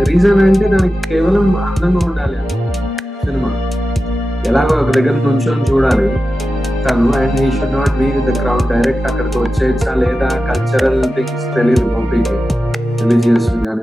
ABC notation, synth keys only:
X:1
M:4/4
L:1/8
Q:1/4=123
K:Ablyd
V:1 name="Synth keys"
z8 | z8 | z8 | g c A g c A g c |
A2 c A2 c A g | f d' B f2 B f d | B2 d B2 d B f |]